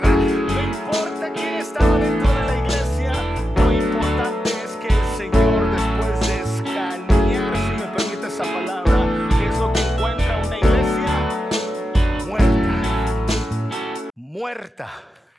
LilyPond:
<<
  \new Staff \with { instrumentName = "Clean electric guitar" } { \time 4/4 \key a \major \tempo 4 = 68 << { r1 | r1 | r2 r8 a''8 fis''16 e''16 d''8 | r1 | } \\ { r8 <a e' gis'>16 r8. <a e' gis'>16 r8. <d' e' a'>16 r8. <d' e' a'>16 r16 | r8 <d' fis' b'>16 r8. <d' fis' b'>16 r8. <cis' fis' a'>16 r8. <cis' fis' a'>16 r16 | r8 <a e' gis'>16 r8. <a e' gis'>16 r8. <d' e' a'>16 r8. <d' e' a'>16 r16 | r8 <d' fis' b'>16 r8. <d' fis' b'>16 r8. <cis' fis' a'>16 r8. <cis' fis' a'>16 r16 | } >> }
  \new Staff \with { instrumentName = "Electric grand piano" } { \time 4/4 \key a \major <fis a cis' e' gis'>2 <e a b d' a'>2 | <fis a b d' a'>2 <fis a cis' e' a'>2 | <fis a cis' e' gis'>2 <e a b d' a'>2 | <fis a b d' a'>2 <fis a cis' e' a'>2 | }
  \new Staff \with { instrumentName = "Fingered electric bass" } { \clef bass \time 4/4 \key a \major fis,,16 r16 fis,,16 r4 r16 e,,16 r16 a,,16 b,,8 d,16 e,,16 a,,16 | d,16 r16 d,16 r4 r16 a,16 e,,16 a,,8 r16 a,16 r8 | fis,,16 r16 fis,,16 r4 r16 e,,16 r16 a,,16 b,,8 r16 e,,16 r16 | d,16 r16 d,16 r4 r16 a,16 e,,16 a,,8 r16 a,16 r8 | }
  \new DrumStaff \with { instrumentName = "Drums" } \drummode { \time 4/4 <hh bd>16 hh16 hh16 hh16 <hh sn>16 hh16 hh16 hh16 <hh bd>16 hh16 <hh bd>16 hh16 <hh sn>16 hh16 hh16 hh16 | <hh bd>16 hh16 hh16 hh16 <hh sn>16 hh16 <hh bd>16 hh16 <hh bd>8 hh16 hh16 <hh sn>16 hh16 hh16 hh16 | <hh bd>16 hh16 hh16 hh16 <hh sn>16 hh16 hh16 hh16 <hh bd>8 <hh bd>16 hh16 <hh sn>16 hh16 <hh bd>16 hh16 | <hh bd>16 hh16 hh16 hh16 <hh sn>16 hh16 <hh bd>16 hh16 <hh bd>8 hh16 hh16 <hh sn>16 hh16 hh16 hh16 | }
>>